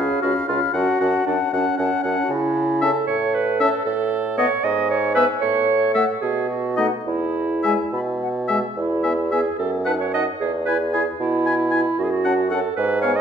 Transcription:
Already playing: french horn C#4, clarinet G#4, oboe F5, flute B5
0.21 bassoon C#2, french horn C#4, clarinet F#4, oboe F5, flute B5
0.48 bassoon C#2, french horn C#4, clarinet F4, oboe F5, flute B5
0.73 bassoon F#2, french horn C#4, clarinet F#4, oboe F#5, flute A5
1.00 bassoon F#2, french horn C#4, oboe F#5, flute A5
1.26 bassoon F#2, french horn C#4, clarinet D4, oboe F#5, flute A5
1.52 bassoon F#2, french horn C#4, clarinet C#4, oboe F#5, flute A5
1.78 bassoon F#2, french horn C#4, oboe F#5, flute A5
2.03 bassoon F#2, french horn C#4, oboe F#5, flute A5
2.24 clarinet F#4
2.30 bassoon C#3, clarinet E4
2.82 french horn C#4, clarinet A4, oboe E5, flute A5
3.07 bassoon A2, clarinet C#5
3.34 clarinet B4
3.60 french horn C#4, clarinet A4, oboe E5, flute A5
3.86 bassoon A2, clarinet A4
4.37 french horn B3, clarinet C#5, oboe D#5, flute F#5
4.64 bassoon G#2, clarinet D#5
4.90 clarinet C#5
5.14 french horn B3, clarinet B4, oboe E5, flute G#5
5.41 bassoon A2, clarinet C#5
5.94 french horn A3, clarinet A4, oboe E5, flute F#5
6.20 bassoon B2, clarinet G#4
6.49 clarinet F#4
6.77 french horn A3, clarinet D#4, oboe D#5, flute F#5
7.05 bassoon E2, clarinet E4
7.63 french horn G#3, oboe E5, flute G#5
7.93 bassoon B2, flute B5
8.21 flute F#5
8.48 french horn G#3, oboe E5, flute G#5
8.76 bassoon E2, clarinet E4
9.03 french horn B3, oboe E5, flute G#5
9.31 french horn B3, clarinet G#4, oboe E5, flute G#5
9.58 bassoon F#2, clarinet A4
9.85 french horn D#4, clarinet B4, oboe F#5, flute A5
10.00 clarinet C#5
10.13 french horn D#4, clarinet D#5, oboe F#5, flute A5
10.40 bassoon E2, clarinet G#4
10.65 french horn E4, clarinet B4, oboe G#5, flute B5
10.93 french horn E4, clarinet G#4, oboe G#5, flute B5
11.20 bassoon B2, clarinet E4
11.46 french horn E4, oboe G#5, flute B5
11.71 french horn E4, oboe G#5, flute B5
11.99 bassoon F#2, clarinet F#4
12.03 clarinet G#4
12.11 clarinet F#4
12.25 french horn C#4, oboe F#5, flute A5
12.49 french horn C#4, clarinet A4, oboe F#5, flute A5
12.76 bassoon G#2, clarinet B4
13.02 french horn B3, clarinet C#5, oboe F5, flute G#5
13.16 clarinet D#5

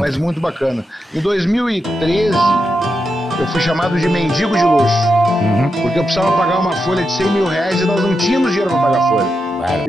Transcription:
1.84 steel-string acoustic guitar E2, bouzouki E4
2.32 steel-string acoustic guitar B2 G3 B3, bouzouki F4
2.82 steel-string acoustic guitar B2, bouzouki G4
3.06 bouzouki A4
3.30 steel-string acoustic guitar E3 G3 B3, bouzouki G4
3.55 bouzouki B4
3.82 steel-string acoustic guitar D3
4.03 bouzouki A4
4.29 steel-string acoustic guitar A3 D4 F4, bouzouki G4
4.53 bouzouki F4
4.79 steel-string acoustic guitar A2, bouzouki G4
5.03 bouzouki F4
5.25 steel-string acoustic guitar F3 A3 D4, bouzouki E4
5.73 steel-string acoustic guitar E3, bouzouki E4
6.22 bouzouki F4
6.26 steel-string acoustic guitar B3 G4 E5
6.72 bouzouki G4
6.76 steel-string acoustic guitar B2
6.97 bouzouki A4
7.20 steel-string acoustic guitar B3 G4, bouzouki G4
7.25 steel-string acoustic guitar E4
7.46 bouzouki B4
7.71 steel-string acoustic guitar F3, bouzouki A4
7.97 bouzouki B4
8.19 steel-string acoustic guitar C4 F4 A4, bouzouki A4
8.44 bouzouki G4
8.69 steel-string acoustic guitar C3, bouzouki F4
8.93 bouzouki F4
9.18 steel-string acoustic guitar C4 F4 A4, bouzouki G4
9.67 steel-string acoustic guitar D3, bouzouki E4

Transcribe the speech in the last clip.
mas muito bacana. Em 2013, eu fui chamado de mendigo de luxo, Uhum. porque eu precisava pagar uma folha de 100 mil reais e nós não tínhamos dinheiro para pagar a folha. Bárbaro.